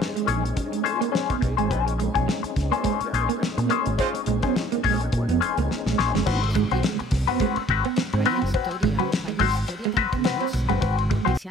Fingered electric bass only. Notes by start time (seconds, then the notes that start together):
0.28 A#1
1.42 B1
1.58 G#1
1.71 A#1
2.16 B1
2.43 muted fingered electric bass stroke
2.56 C#2
3.01 muted fingered electric bass stroke
3.13 A#1
3.58 A#2
3.87 G#1
4.27 A#1
4.84 A#1
5.13 A#2
5.28 F2
5.57 C#2
5.86 A#1
5.98 A#1
6.14 F#1
6.27 G#1
6.71 B1
7.00 muted fingered electric bass stroke
7.12 C2
7.57 muted fingered electric bass stroke
7.69 G#1
8.13 G#2
8.42 F#1
8.83 G#1
9.40 G#1
10.54 B1
10.69 F#1
10.82 G#1
11.27 B1